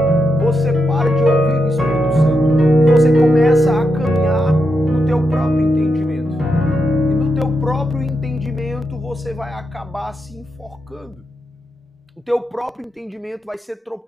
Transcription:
0, 0, Header, 1, 2, 480
1, 0, Start_track
1, 0, Tempo, 1032702
1, 825, Time_signature, 4, 2, 24, 8
1, 825, Tempo, 1079137
1, 1305, Tempo, 1176471
1, 1785, Tempo, 1273885
1, 2265, Tempo, 1392111
1, 2745, Tempo, 1354402
1, 5159, End_track
2, 0, Start_track
2, 0, Title_t, "Harp"
2, 0, Program_c, 0, 46
2, 0, Note_on_c, 0, 30, 83
2, 0, Note_on_c, 0, 42, 90
2, 0, Note_on_c, 0, 49, 73
2, 0, Note_on_c, 0, 54, 65
2, 0, Note_on_c, 0, 56, 71
2, 0, Note_on_c, 0, 58, 77
2, 0, Note_on_c, 0, 64, 82
2, 0, Note_on_c, 0, 70, 92
2, 0, Note_on_c, 0, 71, 84
2, 0, Note_on_c, 0, 73, 103
2, 0, Note_on_c, 0, 76, 127
2, 0, Note_on_c, 0, 78, 111
2, 33, Note_on_c, 0, 52, 71
2, 51, Note_off_c, 0, 54, 0
2, 178, Note_off_c, 0, 58, 0
2, 184, Note_on_c, 0, 58, 74
2, 340, Note_off_c, 0, 64, 0
2, 345, Note_on_c, 0, 64, 86
2, 463, Note_off_c, 0, 73, 0
2, 469, Note_off_c, 0, 70, 0
2, 469, Note_on_c, 0, 73, 105
2, 475, Note_on_c, 0, 70, 79
2, 503, Note_off_c, 0, 58, 0
2, 509, Note_on_c, 0, 58, 77
2, 586, Note_on_c, 0, 75, 112
2, 587, Note_off_c, 0, 71, 0
2, 592, Note_on_c, 0, 71, 92
2, 665, Note_off_c, 0, 56, 0
2, 670, Note_on_c, 0, 56, 66
2, 671, Note_off_c, 0, 73, 0
2, 752, Note_off_c, 0, 30, 0
2, 755, Note_off_c, 0, 42, 0
2, 827, Note_on_c, 0, 35, 93
2, 832, Note_on_c, 0, 73, 127
2, 837, Note_on_c, 0, 66, 88
2, 846, Note_off_c, 0, 64, 0
2, 847, Note_off_c, 0, 56, 0
2, 847, Note_off_c, 0, 58, 0
2, 848, Note_off_c, 0, 52, 0
2, 848, Note_off_c, 0, 76, 0
2, 849, Note_off_c, 0, 49, 0
2, 851, Note_off_c, 0, 70, 0
2, 990, Note_on_c, 0, 51, 82
2, 992, Note_off_c, 0, 75, 0
2, 1145, Note_on_c, 0, 59, 67
2, 1183, Note_off_c, 0, 66, 0
2, 1185, Note_on_c, 0, 70, 99
2, 1188, Note_on_c, 0, 66, 82
2, 1306, Note_off_c, 0, 71, 0
2, 1309, Note_on_c, 0, 63, 73
2, 1312, Note_on_c, 0, 71, 114
2, 1315, Note_on_c, 0, 68, 90
2, 1387, Note_off_c, 0, 70, 0
2, 1422, Note_off_c, 0, 78, 0
2, 1424, Note_on_c, 0, 70, 98
2, 1426, Note_off_c, 0, 66, 0
2, 1431, Note_on_c, 0, 66, 72
2, 1463, Note_off_c, 0, 59, 0
2, 1467, Note_on_c, 0, 59, 73
2, 1506, Note_off_c, 0, 71, 0
2, 1544, Note_off_c, 0, 68, 0
2, 1546, Note_on_c, 0, 71, 106
2, 1549, Note_on_c, 0, 68, 70
2, 1624, Note_on_c, 0, 54, 70
2, 1626, Note_off_c, 0, 70, 0
2, 1784, Note_off_c, 0, 73, 0
2, 1790, Note_on_c, 0, 42, 66
2, 1790, Note_on_c, 0, 73, 99
2, 1792, Note_off_c, 0, 66, 0
2, 1796, Note_on_c, 0, 66, 78
2, 1943, Note_off_c, 0, 51, 0
2, 1948, Note_on_c, 0, 51, 61
2, 2096, Note_off_c, 0, 59, 0
2, 2101, Note_on_c, 0, 59, 67
2, 2265, Note_off_c, 0, 63, 0
2, 2268, Note_on_c, 0, 63, 64
2, 2269, Note_off_c, 0, 71, 0
2, 2269, Note_on_c, 0, 75, 98
2, 2273, Note_on_c, 0, 71, 69
2, 2395, Note_off_c, 0, 35, 0
2, 2427, Note_off_c, 0, 59, 0
2, 2431, Note_on_c, 0, 59, 57
2, 2587, Note_off_c, 0, 54, 0
2, 2592, Note_on_c, 0, 54, 49
2, 2640, Note_on_c, 0, 37, 76
2, 2658, Note_on_c, 0, 44, 63
2, 2675, Note_on_c, 0, 52, 59
2, 2694, Note_on_c, 0, 56, 62
2, 2714, Note_on_c, 0, 61, 70
2, 2727, Note_off_c, 0, 63, 0
2, 2731, Note_on_c, 0, 63, 62
2, 2748, Note_off_c, 0, 73, 0
2, 2752, Note_on_c, 0, 73, 72
2, 2767, Note_off_c, 0, 42, 0
2, 2767, Note_off_c, 0, 54, 0
2, 2768, Note_off_c, 0, 51, 0
2, 2769, Note_off_c, 0, 59, 0
2, 2769, Note_off_c, 0, 71, 0
2, 2770, Note_off_c, 0, 66, 0
2, 2978, Note_off_c, 0, 68, 0
2, 3638, Note_off_c, 0, 75, 0
2, 4304, Note_off_c, 0, 37, 0
2, 4322, Note_off_c, 0, 44, 0
2, 4339, Note_off_c, 0, 52, 0
2, 4359, Note_off_c, 0, 56, 0
2, 4380, Note_off_c, 0, 61, 0
2, 4397, Note_off_c, 0, 63, 0
2, 4419, Note_off_c, 0, 73, 0
2, 5159, End_track
0, 0, End_of_file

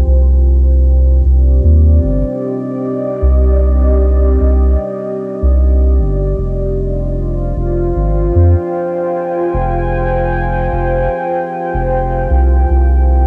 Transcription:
0, 0, Header, 1, 3, 480
1, 0, Start_track
1, 0, Tempo, 789474
1, 38, Time_signature, 4, 2, 24, 8
1, 8065, End_track
2, 0, Start_track
2, 0, Title_t, "Ambient pad"
2, 0, Program_c, 0, 92
2, 0, Note_on_c, 0, 65, 76
2, 0, Note_on_c, 0, 72, 77
2, 0, Note_on_c, 0, 79, 89
2, 38, Note_on_c, 0, 60, 78
2, 180, Note_on_c, 0, 67, 86
2, 361, Note_on_c, 0, 74, 69
2, 855, Note_on_c, 0, 75, 78
2, 893, Note_off_c, 0, 79, 0
2, 1120, Note_off_c, 0, 65, 0
2, 1589, Note_off_c, 0, 72, 0
2, 3877, Note_off_c, 0, 67, 0
2, 3877, Note_on_c, 0, 65, 83
2, 4228, Note_on_c, 0, 72, 74
2, 4590, Note_off_c, 0, 75, 0
2, 4709, Note_off_c, 0, 60, 0
2, 4713, Note_on_c, 0, 79, 78
2, 5097, Note_on_c, 0, 80, 73
2, 5426, Note_off_c, 0, 74, 0
2, 7717, Note_on_c, 0, 60, 81
2, 7718, Note_off_c, 0, 80, 0
2, 7848, Note_on_c, 0, 67, 86
2, 8065, Note_off_c, 0, 60, 0
2, 8065, Note_off_c, 0, 65, 0
2, 8065, Note_off_c, 0, 67, 0
2, 8065, Note_off_c, 0, 72, 0
2, 8065, Note_off_c, 0, 79, 0
2, 8065, End_track
3, 0, Start_track
3, 0, Title_t, "Sub bass"
3, 0, Program_c, 1, 38
3, 38, Note_on_c, 1, 36, 98
3, 738, Note_off_c, 1, 36, 0
3, 758, Note_on_c, 1, 36, 94
3, 973, Note_off_c, 1, 36, 0
3, 995, Note_on_c, 1, 39, 90
3, 1212, Note_off_c, 1, 39, 0
3, 1236, Note_on_c, 1, 31, 95
3, 1358, Note_off_c, 1, 31, 0
3, 1957, Note_on_c, 1, 36, 96
3, 2658, Note_off_c, 1, 36, 0
3, 2678, Note_on_c, 1, 36, 99
3, 2893, Note_off_c, 1, 36, 0
3, 3296, Note_on_c, 1, 36, 85
3, 3639, Note_on_c, 1, 31, 91
3, 3648, Note_off_c, 1, 36, 0
3, 3854, Note_off_c, 1, 31, 0
3, 3877, Note_on_c, 1, 29, 96
3, 4578, Note_off_c, 1, 29, 0
3, 4598, Note_on_c, 1, 29, 103
3, 4813, Note_off_c, 1, 29, 0
3, 4835, Note_on_c, 1, 32, 82
3, 5052, Note_off_c, 1, 32, 0
3, 5077, Note_on_c, 1, 41, 98
3, 5198, Note_off_c, 1, 41, 0
3, 5797, Note_on_c, 1, 29, 100
3, 6498, Note_off_c, 1, 29, 0
3, 6517, Note_on_c, 1, 29, 100
3, 6733, Note_off_c, 1, 29, 0
3, 7135, Note_on_c, 1, 29, 88
3, 7458, Note_off_c, 1, 29, 0
3, 7477, Note_on_c, 1, 36, 95
3, 7693, Note_off_c, 1, 36, 0
3, 7719, Note_on_c, 1, 36, 100
3, 8065, Note_off_c, 1, 36, 0
3, 8065, End_track
0, 0, End_of_file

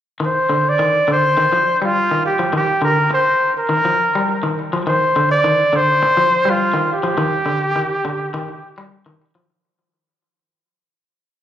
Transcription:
0, 0, Header, 1, 4, 480
1, 0, Start_track
1, 0, Key_signature, -3, "minor"
1, 0, Tempo, 581395
1, 183, Time_signature, 4, 2, 24, 8
1, 9430, End_track
2, 0, Start_track
2, 0, Title_t, "Trumpet"
2, 0, Program_c, 0, 56
2, 214, Note_on_c, 0, 72, 82
2, 571, Note_on_c, 0, 74, 98
2, 583, Note_off_c, 0, 72, 0
2, 915, Note_off_c, 0, 74, 0
2, 929, Note_on_c, 0, 72, 98
2, 1483, Note_off_c, 0, 72, 0
2, 1527, Note_on_c, 0, 65, 89
2, 1848, Note_off_c, 0, 65, 0
2, 1867, Note_on_c, 0, 67, 75
2, 2086, Note_off_c, 0, 67, 0
2, 2118, Note_on_c, 0, 67, 75
2, 2332, Note_off_c, 0, 67, 0
2, 2345, Note_on_c, 0, 70, 78
2, 2565, Note_off_c, 0, 70, 0
2, 2592, Note_on_c, 0, 72, 81
2, 2921, Note_off_c, 0, 72, 0
2, 2963, Note_on_c, 0, 70, 85
2, 3755, Note_off_c, 0, 70, 0
2, 4033, Note_on_c, 0, 72, 83
2, 4361, Note_off_c, 0, 72, 0
2, 4388, Note_on_c, 0, 74, 93
2, 4757, Note_on_c, 0, 72, 101
2, 4770, Note_off_c, 0, 74, 0
2, 5367, Note_on_c, 0, 65, 82
2, 5379, Note_off_c, 0, 72, 0
2, 5710, Note_off_c, 0, 65, 0
2, 5723, Note_on_c, 0, 67, 82
2, 7358, Note_off_c, 0, 67, 0
2, 9430, End_track
3, 0, Start_track
3, 0, Title_t, "Clean electric guitar"
3, 0, Program_c, 1, 27
3, 166, Note_on_c, 1, 51, 65
3, 387, Note_off_c, 1, 51, 0
3, 408, Note_on_c, 1, 50, 69
3, 628, Note_off_c, 1, 50, 0
3, 654, Note_on_c, 1, 51, 65
3, 870, Note_off_c, 1, 51, 0
3, 891, Note_on_c, 1, 50, 73
3, 1108, Note_off_c, 1, 50, 0
3, 1135, Note_on_c, 1, 51, 78
3, 1245, Note_off_c, 1, 51, 0
3, 1259, Note_on_c, 1, 53, 59
3, 1474, Note_off_c, 1, 53, 0
3, 1500, Note_on_c, 1, 55, 57
3, 1714, Note_off_c, 1, 55, 0
3, 1745, Note_on_c, 1, 51, 61
3, 1956, Note_off_c, 1, 51, 0
3, 1975, Note_on_c, 1, 53, 65
3, 2083, Note_off_c, 1, 53, 0
3, 2088, Note_on_c, 1, 51, 74
3, 2306, Note_off_c, 1, 51, 0
3, 2325, Note_on_c, 1, 50, 67
3, 2544, Note_off_c, 1, 50, 0
3, 3047, Note_on_c, 1, 51, 69
3, 3159, Note_off_c, 1, 51, 0
3, 3178, Note_on_c, 1, 53, 57
3, 3391, Note_off_c, 1, 53, 0
3, 3429, Note_on_c, 1, 55, 64
3, 3637, Note_off_c, 1, 55, 0
3, 3659, Note_on_c, 1, 51, 61
3, 3871, Note_off_c, 1, 51, 0
3, 3906, Note_on_c, 1, 53, 73
3, 4007, Note_off_c, 1, 53, 0
3, 4020, Note_on_c, 1, 51, 79
3, 4231, Note_off_c, 1, 51, 0
3, 4260, Note_on_c, 1, 50, 67
3, 4471, Note_off_c, 1, 50, 0
3, 4493, Note_on_c, 1, 51, 72
3, 4707, Note_off_c, 1, 51, 0
3, 4729, Note_on_c, 1, 50, 71
3, 4945, Note_off_c, 1, 50, 0
3, 5096, Note_on_c, 1, 53, 62
3, 5309, Note_off_c, 1, 53, 0
3, 5327, Note_on_c, 1, 55, 62
3, 5544, Note_off_c, 1, 55, 0
3, 5562, Note_on_c, 1, 51, 72
3, 5782, Note_off_c, 1, 51, 0
3, 5807, Note_on_c, 1, 53, 62
3, 5917, Note_off_c, 1, 53, 0
3, 5925, Note_on_c, 1, 51, 89
3, 6143, Note_off_c, 1, 51, 0
3, 6157, Note_on_c, 1, 50, 65
3, 6379, Note_off_c, 1, 50, 0
3, 6405, Note_on_c, 1, 51, 69
3, 6623, Note_off_c, 1, 51, 0
3, 6644, Note_on_c, 1, 50, 71
3, 6863, Note_off_c, 1, 50, 0
3, 6885, Note_on_c, 1, 51, 85
3, 6998, Note_off_c, 1, 51, 0
3, 7247, Note_on_c, 1, 55, 68
3, 7466, Note_off_c, 1, 55, 0
3, 7480, Note_on_c, 1, 51, 72
3, 7702, Note_off_c, 1, 51, 0
3, 7720, Note_on_c, 1, 53, 74
3, 7834, Note_off_c, 1, 53, 0
3, 9430, End_track
4, 0, Start_track
4, 0, Title_t, "Muted clean electric guitar strokes"
4, 2564, Note_on_c, 9, 29, 64
4, 2647, Note_off_c, 9, 29, 0
4, 4975, Note_on_c, 9, 29, 79
4, 5058, Note_off_c, 9, 29, 0
4, 9430, End_track
0, 0, End_of_file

